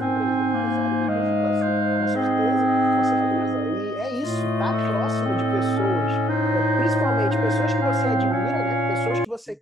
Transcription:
0.00 G#2 C4 C5 G#5
0.54 A#3
1.08 G#3 D#5 F5
1.62 C5
2.15 C4 G#4 D#5
2.68 D#5
4.22 A2 A3 F4
4.73 A4
5.26 C4
5.78 C#4
6.29 D#4 C5
7.05 C#4
7.30 D#4 C5 F5
7.82 C#4
8.06 C4
8.32 A#2 C#4 C#5 F5
9.09 F4

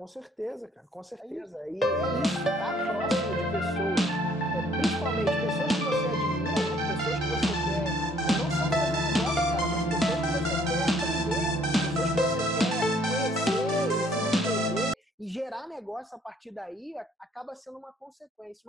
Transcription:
1.81 F2 D3 A3 F4 C5 D5
2.03 E5
2.25 snare
2.36 G5
2.46 D5
2.68 F5
3.00 E5
3.11 C5, snare
3.33 C5
3.54 F5
3.76 G5
3.97 snare
4.08 A5
4.41 E3 A5
4.73 G5
4.84 snare
5.05 E5
5.27 D5 A5
5.49 A5
5.70 snare
5.81 D6
5.92 C5
6.13 C6
6.46 A5
6.56 A4, snare
6.78 G5
6.99 D2 F3 F5
7.21 G5
7.43 snare
7.53 A5
7.86 A5
8.18 G5
8.29 snare
8.51 F5
8.72 E5 A5
8.94 A5
9.15 snare
9.26 D6
9.37 F5
9.59 C6
9.91 A5
10.02 E5, snare
10.23 G5
10.45 F5
10.66 G5
10.88 snare
10.99 A5
11.31 A5
11.63 G5
11.74 snare
11.96 E5
12.17 A2 A3 C4 C5 E5
12.39 E5
12.61 snare
12.71 A5
12.82 A4
13.04 G5
13.36 E5
13.47 G4, snare
13.69 D5
13.90 C5
14.12 D5
14.33 snare
14.44 E5
14.76 E5

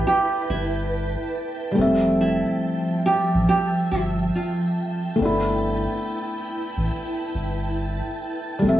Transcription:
Already playing: A3 B3 D4 E4 B4 G5 A5
0.07 G4
0.49 G1 E4
1.71 G3 A3
1.76 F1 F3 C4 E5
1.81 E5
2.21 E4
3.06 G4
3.34 A1
3.49 G4
3.92 G1 E4
4.35 F4
5.16 A3 B3 E4 B4
5.20 G1 D4
5.25 E4
6.77 A1
7.34 G1
8.59 F3 G3 A3 E5 G5
8.63 F1 C4
8.69 E5

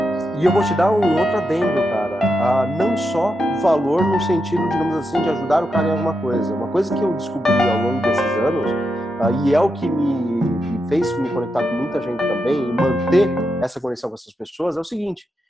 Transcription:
Already playing: G2 G3 C4 D#4 C5 D#5
0.46 G2 F5
0.61 A5
1.02 G3 A#3 F4 F5
1.17 D#5
1.62 G3 A#3 F4 D5
1.77 D5
2.21 G2 E5
2.80 A#3 C4 E4 E5
3.39 A#3 C4 E4 G5
3.98 G2 A#5
4.14 A5
4.56 G3 A#3 F4 A#5
4.71 G5
5.15 G3 A#3 F4 F5
5.73 G2 D#5
6.32 G3 C4 D#4
6.90 G3 C4 D#4
7.45 G2 D5
7.60 F5
8.04 G3 A#3 F4 D5
8.18 C5
8.63 G3 A#3 F4 A#4
9.23 G2
9.82 A#3 C4 E4
10.41 F2
11.01 A#2 A#4
11.31 F3
11.59 A3 D5
11.91 D4
12.19 F3 D5
12.50 A3
12.78 F2 C5
13.07 C3 C5
13.37 A3 C5

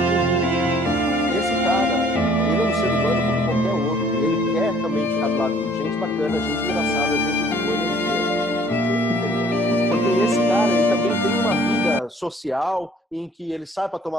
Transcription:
Already playing: F2 C3 C4 F4 C5 F5
0.00 F4
0.22 C3
0.42 C4 E4
0.64 C3
0.85 D2 D4 F5
1.07 C4
1.29 C4 F4
1.50 A2
1.71 C4
1.93 A2
2.15 E2 A3 D5 E5
2.38 B3
2.61 G#3 E4
2.83 B2
3.06 B3
3.29 B2
3.51 A2 A3 C5
3.77 A3
4.00 E4
4.23 E3
4.46 A3
4.70 E3
4.91 A2 D5
5.16 A3
5.37 E4 C5
5.62 E3
5.84 A3 G4
6.08 E3
6.29 D2 A3 D4 F5
6.49 A3
6.69 A2 G5
6.89 A3
7.09 D4
7.30 A3
7.50 F3 G3 F4 F5
7.70 A3
7.89 D4
8.10 A3
8.30 D5
8.49 D4
8.70 A#2 A#3 G4 E5
8.89 A#3
9.10 F3
9.29 A#3
9.51 D4 D5
9.71 A#3
9.91 A3 F4 C5
10.12 A#3
10.32 D4 D5
10.52 A#3
10.70 D5
10.91 D4
11.09 G2 D4 F5
11.31 A#3
11.51 D3 G5
11.70 A#3
11.90 D4

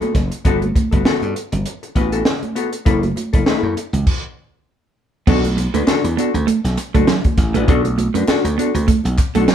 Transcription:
Already playing: B3 F#4 A4
0.02 closed hi-hat, muted conga, high conga
0.15 F#1, muted hollow-body jazz guitar stroke, kick, snare, closed hi-hat
0.31 muted hollow-body jazz guitar stroke, closed hi-hat
0.45 G1 B3 F#4 A4, kick, closed hi-hat, low conga
0.62 muted hollow-body jazz guitar stroke, closed hi-hat, muted conga, high conga
0.75 muted hollow-body jazz guitar stroke, kick, closed hi-hat, high conga
0.91 G1 B3 F#4 A4, kick, closed hi-hat
1.05 B3 F#4 A4, muted slap bass stroke, snare
1.22 G2, closed hi-hat
1.36 muted hollow-body jazz guitar stroke, closed hi-hat
1.52 G1, muted hollow-body jazz guitar stroke, closed hi-hat, low conga
1.66 muted hollow-body jazz guitar stroke, closed hi-hat
1.83 muted hollow-body jazz guitar stroke, closed hi-hat
1.95 A1 B3 F#4 B4, kick, closed hi-hat
2.12 B3 F#4 A4, closed hi-hat
2.25 muted hollow-body jazz guitar stroke, snare
2.43 closed hi-hat, high conga
2.55 B3 F#4 A4, closed hi-hat
2.73 muted hollow-body jazz guitar stroke, closed hi-hat
2.85 F#1 A#3 E4 A4, kick, closed hi-hat, muted conga, low conga
3.02 muted hollow-body jazz guitar stroke, closed hi-hat, muted conga, high conga
3.16 muted hollow-body jazz guitar stroke, closed hi-hat, high conga
3.33 F#1 A#3 E4 A4, kick, closed hi-hat
3.46 A3 D#4 G#4, muted slap bass stroke, snare
3.58 A#3 E4 A4
3.63 F#2, muted conga
3.77 muted hollow-body jazz guitar stroke, closed hi-hat
3.93 C#2, muted hollow-body jazz guitar stroke, closed hi-hat, low conga
4.07 kick, crash
5.27 B1 B3 D4 F#4 A4, kick, crash, muted conga, low conga
5.44 muted hollow-body jazz guitar stroke, closed hi-hat, high conga
5.57 muted clean electric guitar stroke, muted hollow-body jazz guitar stroke, closed hi-hat, high conga
5.74 D2 A3 D4 F#4 B4, closed hi-hat
5.87 D4 F#4 A4, muted slap bass stroke, snare, clap
6.04 E2, closed hi-hat, muted conga
6.17 B3 D4 F#4 A4, closed hi-hat
6.34 D2, muted hollow-body jazz guitar stroke, closed hi-hat, low conga
6.47 A3, muted slap bass stroke, muted hollow-body jazz guitar stroke, closed hi-hat, muted conga
6.64 B1, muted hollow-body jazz guitar stroke, snare, closed hi-hat
6.78 muted clean electric guitar stroke, clap, closed hi-hat
6.94 F#1 A3 D4 F#4 A4, kick, closed hi-hat
7.07 F#3, muted hollow-body jazz guitar stroke, snare, clap, muted conga
7.24 muted hollow-body jazz guitar stroke, kick, closed hi-hat, muted conga, high conga
7.37 A1, muted clean electric guitar stroke, kick, snare, closed hi-hat
7.54 A1 A3 D4 F#4 B4, closed hi-hat
7.68 B1 B3 D4 F#4 A4, kick, closed hi-hat, low conga
7.84 muted hollow-body jazz guitar stroke, closed hi-hat, high conga
7.98 muted hollow-body jazz guitar stroke, muted clean electric guitar stroke, closed hi-hat, high conga
8.14 F#2 A3 D4 F#4 B4, closed hi-hat
8.28 D4 F#4 A4, muted slap bass stroke, snare, clap
8.44 D2, muted hollow-body jazz guitar stroke, closed hi-hat, muted conga
8.58 B3 D4 F#4 A4, closed hi-hat
8.74 D2, muted hollow-body jazz guitar stroke, closed hi-hat, low conga
8.88 A3, muted hollow-body jazz guitar stroke, kick, closed hi-hat
9.04 B1, muted hollow-body jazz guitar stroke, closed hi-hat, muted conga
9.18 muted clean electric guitar stroke, kick, clap, closed hi-hat
9.35 B1 A3 D4 F#4 A4, closed hi-hat
9.48 F#3, muted hollow-body jazz guitar stroke, snare, clap, muted conga

